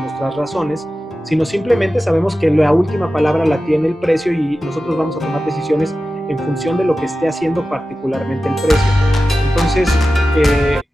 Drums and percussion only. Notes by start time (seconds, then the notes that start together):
8.71 kick, clap, crash, shaker
9.15 clap
9.30 closed hi-hat, shaker
9.59 clap
9.87 snare, closed hi-hat, shaker
10.02 clap
10.32 shaker
10.45 kick, clap, closed hi-hat, shaker
10.76 shaker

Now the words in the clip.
nuestras razones, sino simplemente sabemos que la última palabra la tiene el precio y nosotros vamos a tomar decisiones en función de lo que esté haciendo particularmente el precio. Entonces, eh,